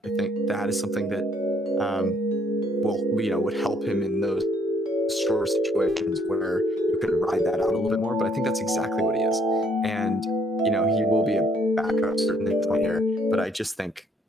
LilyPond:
\new Staff \with { instrumentName = "Vibraphone" } { \time 3/4 \key e \lydian \tempo 4 = 94 << { ais'8 b'4 dis''8 cis''8 b'8 | ais'8 gis'8 b'8 ais'8 gis'4 | g'8 a'4 cis''8 b'8 a'8 | gis'8 fis'8 a'8 gis'8 a'8 cis''8~ |
\key a \mixolydian cis''8 a''4 fis''8 e''8 g''8 | fis''4. e''8 d''8 r8 | a'8 b'4 d''8 a'8 cis''8 | } \\ { gis8 cis'8 fis'8 cis'8 fis'8 cis'8 | gis8 cis'8 eis'8 cis'8 eis'8 cis'8 | e'8 e'8 g'8 e'8 g'8 e'8 | e'4. fis'4 fis'8 |
a8 e'8 b'8 e'8 a'8 e'8 | a8 e'8 b'8 e'8 a'8 e'8 | a8 d'8 g'8 d'8 a8 <cis' b'>8 | } >> }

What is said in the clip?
I think that is something that um, will you know would help him in those short situations where you can ride that out a little bit more. But I think that's exactly what he is. And, you know, he will be a backup certainly point here. But I just think,